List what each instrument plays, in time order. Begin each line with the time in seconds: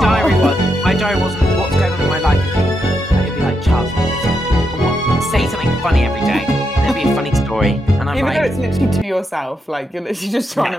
Already playing: violin section C#6
0.01 tuba F#1, double bass section F#1, cello section F#2, violin section A4 F#5, viola section C#5, taiko
0.29 double bass section F#1, tuba F#1, cello section F#2, french horn section A3 F#4, violin section A4 F#5 F#6, viola section B4
0.58 tuba F#1, double bass section F#1, cello section F#2, violin section A4 F#5
0.85 tuba F#1, double bass section F#1, cello section F#2, violin section A4 F#5, viola section A4, taiko
1.14 tuba F#1, double bass section F#1, cello section F#2, violin section A4 F#5
1.41 tuba F#1, double bass section F#1, cello section F#2, french horn section A3 F#4, violin section A4 F#5 E6, viola section C#5, taiko
1.70 tuba F#1, double bass section F#1, cello section F#2, violin section A4 F#5, viola section B4
1.98 tuba F#1, double bass section F#1, cello section F#2, violin section A4 F#5 F#6
2.26 tuba F#1, double bass section F#1, cello section F#2, violin section A4 F#5, taiko
2.42 violin section G#6
2.54 tuba F#1, double bass section F#1, cello section F#2, french horn section A3 F#4, violin section A4 F#5 A6, viola section A4
2.82 tuba F#1, double bass section F#1, cello section F#2, violin section A4 F#5, viola section C#5
3.10 tuba F#1, double bass section F#1, cello section F#2, violin section A4 F#5, viola section B4, taiko
3.39 double bass section F#1, tuba F#1, cello section F#2, viola section A4, violin section A4 F#5
3.65 double bass section E1, tuba E1, cello section E2, french horn section G#3 F#4, violin section G#4 B5, viola section B4, taiko
3.69 violin section F#5
3.95 tuba E1, double bass section E1, cello section E2, violin section G#4 F#5, viola section C#5
4.23 double bass section E1, tuba E1, cello section E2, violin section G#4 F#5, viola section B4
4.51 double bass section E1, tuba E1, cello section E2, violin section G#4 F#5, taiko
4.78 tuba E1, double bass section E1, cello section E2, french horn section G#3 F#4, viola section G#4, violin section G#4 F#5 C#6
5.07 double bass section E1, tuba E1, cello section E2, violin section G#4 F#5, viola section A4
5.35 double bass section E1, tuba E1, cello section E2, violin section G#4 F#5 B5, viola section B4, taiko
5.64 tuba E1, double bass section E1, cello section E2, violin section G#4 F#5
5.79 violin section A5
5.90 tuba C#2, double bass section C#2, cello section C#2, french horn section G#3 F4, violin section G#4 F5 G#5, viola section C#5, taiko
6.20 tuba C#2, double bass section C#2, cello section C#2, violin section G#4 F5
6.48 double bass section C#2, tuba C#2, cello section C#2, violin section G#4 F5
6.76 double bass section C#2, tuba C#2, cello section C#2, violin section G#4 F5, taiko
7.04 double bass section C#2, tuba C#2, cello section C#2, french horn section G#3 F4, violin section G#4 F5
7.32 double bass section C#2, cello section C#2, tuba C#2, violin section G#4 F5, taiko low-mid
7.60 cello section C#2, tuba C#2, double bass section C#2, violin section G#4 F5, taiko low-mid
7.88 tuba C#2, cello section C#2, double bass section C#2, violin section G#4 F5, taiko low
8.16 double bass section F#1, tuba F#1, cello section F#2, french horn section A3 E4, viola section F#4, violin section A4 E5, taiko